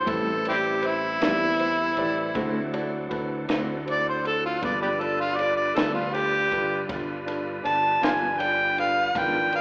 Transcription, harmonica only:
0.00 0.12 C5 medium
0.10 0.46 A4 medium
0.49 0.56 C4 medium
0.49 0.58 E4 medium
0.49 0.88 G4 medium
0.86 3.08 E4 loud
3.91 4.07 D5 medium
4.09 4.25 C5 medium
4.27 4.43 A4 medium
4.45 4.62 F4 medium
4.65 4.81 D5 medium
4.82 4.88 G4 soft
4.82 4.90 B4 soft
4.82 5.03 D5 medium
5.01 5.18 A4 medium
5.20 5.39 F4 medium
5.38 5.55 D5 medium
5.57 5.77 D5 medium
5.76 5.93 A4 medium
5.94 6.15 F4 medium
6.14 6.87 G4 loud
7.65 8.02 A5 medium
8.04 8.10 C5 soft
8.04 8.11 F5 soft
8.04 8.42 G#5 medium
8.40 8.77 G5 medium
8.80 9.20 F5 medium
9.19 9.53 G5 medium
9.56 9.61 F5 medium

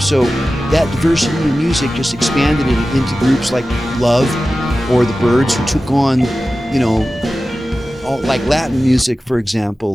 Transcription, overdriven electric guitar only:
0.00 0.17 G2 medium
0.21 0.46 C3 loud
0.47 0.71 C#3 loud
0.71 0.96 G2 loud
0.96 1.20 F2 loud
1.21 1.41 G2 medium
1.70 1.93 A#2 loud
1.95 2.16 A#2 medium
2.20 2.43 D#3 loud
2.44 2.69 D#3 loud
2.70 2.95 A#2 loud
2.95 3.20 G2 loud
3.20 3.41 A#2 medium
3.71 3.95 A#2 loud
3.96 4.16 A#2 medium
4.21 4.45 D#3 medium
4.46 4.71 D#3 loud
4.72 4.96 A#2 loud
4.95 5.19 G2 loud
5.20 5.70 G2 loud

